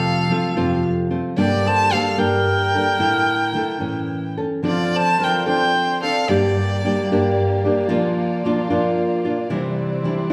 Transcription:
Already playing: F2 C3 F3 A3 C4 F4 A4 F5
0.30 F3 A3 C4 F4
0.57 F2 C3 F3 A3 C4 F4
1.11 F3 A3 C4 F4
1.37 G2 D3 G3 A#3 D4 G4 A4 D5
1.68 C5 A5
1.92 G3 A#3 D4 A4 F5
2.17 G2 D3 G3 A#3 D4 A#4 G5
2.74 G3 A#3 D4 A4
3.00 A2 D3 E4
3.54 D3 A3 E4 A4
3.80 A2 E3 C#4
4.37 A3 C#4 A4
4.62 D3 F3 C4 D4 F4 A4 D5
4.67 F4
4.95 C5 A5
5.20 F3 C4 D4 A4 A#4 G5
5.46 D3 F3 C4 D4 A4 C5 G5
6.02 C4 D4 A4 F5
6.28 G2 D3 G3 A#3 D4 G4 D5
6.84 G3 A#3 D4 G4
7.12 G2 D3 G3 A#3 D4 G4
7.65 G3 A#3 D4 G4
7.89 A#2 F3 A#3 D4 F4
8.45 F3 A#3 D4 F4
8.70 A#2 F3 A#3 D4 F4
9.25 A#3 D4 F4
9.50 C3 E3 G3 C4 D4 E4
10.04 E3 G3 D4 E4

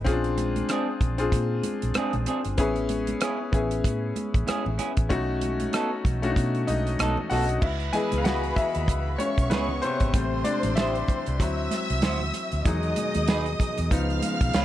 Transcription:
0.04 A#1 C4 C#4 F4 G#4, kick, closed hi-hat, muted conga, low conga
0.12 D4
0.24 closed hi-hat
0.38 closed hi-hat, high conga
0.56 closed hi-hat, high conga
0.69 C4 D4 G#4, cross-stick, closed hi-hat
1.00 A#1, kick, closed hi-hat, low conga
1.18 C4 D4 F4 G#4, closed hi-hat
1.32 A#2, kick, closed hi-hat, muted conga
1.63 closed hi-hat, muted conga, high conga
1.82 A#1, closed hi-hat
1.94 C4 D4 G#4, muted fingered electric bass stroke, cross-stick, closed hi-hat, high conga
2.13 A#1, closed hi-hat, high conga, low conga
2.26 C4 D4 G#4, closed hi-hat, muted conga
2.45 G1, closed hi-hat
2.57 A1 B3 C#4 E4 G#4, kick, closed hi-hat, low conga
2.76 closed hi-hat
2.89 closed hi-hat, high conga
3.07 closed hi-hat, high conga
3.21 C#4 E4 G#4, cross-stick, closed hi-hat
3.52 A1 B3 C#4 E4 G#4, kick, closed hi-hat, muted conga, low conga
3.71 closed hi-hat
3.84 A2, kick, closed hi-hat
4.16 closed hi-hat, muted conga, high conga
4.34 A1, kick, closed hi-hat
4.47 C#4 E4 G#4, cross-stick, closed hi-hat, high conga
4.66 A1, high conga, low conga
4.78 C#4 E4 G#4, closed hi-hat, muted conga
4.97 A1, kick, closed hi-hat
5.09 B1 A3 C#4 D#4 F#4, kick, closed hi-hat, muted conga, low conga
5.41 closed hi-hat, high conga
5.60 closed hi-hat, high conga
5.73 B3 D#4 A4, cross-stick, closed hi-hat, muted conga
6.05 B1, kick, closed hi-hat, low conga
6.22 A3 C#4 D4 F#4, closed hi-hat
6.30 D#4
6.36 B2, kick, closed hi-hat
6.55 closed hi-hat
6.67 B1 D#4 D#5, cross-stick, closed hi-hat, high conga
6.87 closed hi-hat
6.99 B1 B3 D#4 A4, cross-stick, closed hi-hat, muted conga, high conga
7.17 high conga, low conga
7.30 B1 B3 D#4 F#4 A4 F#5, open hi-hat
7.49 closed hi-hat
7.61 C#2 E4 B4 E5 B5, kick, crash, muted conga
7.80 closed hi-hat
7.93 E3 B3 G#4 D#5 G#5, closed hi-hat, high conga
8.12 C#2, closed hi-hat, high conga
8.18 F5
8.24 E4 F#4 G#4 B4 F#5, snare, closed hi-hat, muted conga
8.44 closed hi-hat
8.56 E4 E5, muted fingered electric bass stroke, kick, closed hi-hat, muted conga, low conga
8.75 D#2, closed hi-hat
8.88 C#2, kick, closed hi-hat
9.18 C#4 C#5 C#6, closed hi-hat, muted conga, high conga
9.38 B1, kick, closed hi-hat
9.50 C#2 B3 E4 G#4 B4, snare, closed hi-hat, muted conga, high conga
9.69 high conga, low conga
9.82 C3 C5, closed hi-hat
10.00 G#1, kick, closed hi-hat
10.13 A1 G3 A3 C4 C5 C6, kick, closed hi-hat
10.44 D4 D5, closed hi-hat, high conga
10.63 A1, closed hi-hat, high conga
10.75 E4 G4 C5 E5, snare, closed hi-hat, muted conga
10.95 closed hi-hat
11.08 muted fingered electric bass stroke, kick, closed hi-hat, muted conga, low conga
11.26 C2, closed hi-hat
11.40 D2 F#3 C4 E4 E5 E6, kick, closed hi-hat, muted conga
11.71 snare, closed hi-hat, muted conga, high conga
11.90 C2, closed hi-hat
12.02 D2 E4 F#4 C5, snare, closed hi-hat, muted conga, high conga
12.21 high conga, low conga
12.33 closed hi-hat, muted conga
12.52 D2, closed hi-hat
12.64 E2 B2 D#3 F#3 G#3 D#4 G#4 D#5 D#6, kick, closed hi-hat, muted conga
12.83 closed hi-hat
12.96 closed hi-hat, muted conga, high conga
13.14 D#2, closed hi-hat, high conga
13.28 D#4 G#4 B4, snare, closed hi-hat
13.46 closed hi-hat
13.59 muted fingered electric bass stroke, kick, closed hi-hat, low conga
13.78 E2, closed hi-hat
13.91 C#2 C#3 F3 B3 D#4 F4 F5 F6, kick, closed hi-hat, muted conga
14.10 closed hi-hat
14.22 closed hi-hat, muted conga, high conga
14.41 B1, kick, closed hi-hat
14.53 C#2 C#4 F4 B4, snare, closed hi-hat, muted conga, high conga

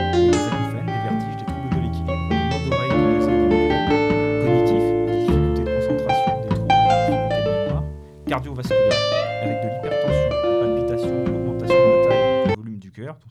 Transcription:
Already playing: F2 A#3 D4 G4
0.13 F4
0.28 D4
0.33 G#4
0.51 A1 A2 C#4
0.88 G4
1.10 A3
1.47 E2 C#4
1.71 E2 E3
2.08 C#5
2.30 A3 G4
2.51 A4
2.72 C#5
2.90 D2 D3 A3 D4 F4
3.28 F4
3.50 A3 A4
3.70 G4
3.87 A1 D4 A4
4.10 A1 A2
4.47 F4
4.70 A3
5.07 F4
5.28 D2 D3 A4
5.66 C5
5.90 D4
6.09 G5
6.27 A1
6.48 A1 A2
6.70 G5
6.85 C5
6.90 F5
7.08 D4
7.12 G5
7.31 D5
7.46 A4
7.66 D2 D3
8.27 D4
8.65 A1
8.71 C5
8.87 A1 A2
8.91 D5
9.12 F5
9.25 C5
9.45 D4
9.83 A4
9.91 D5
10.06 D2 D3
10.10 C5
10.31 D5
10.43 F4
10.66 A3
11.03 A1 C4
11.26 A1 A2
11.64 F4
11.70 C5
11.86 A3
12.10 G4
12.22 C4
12.44 G1 G3
12.49 A4

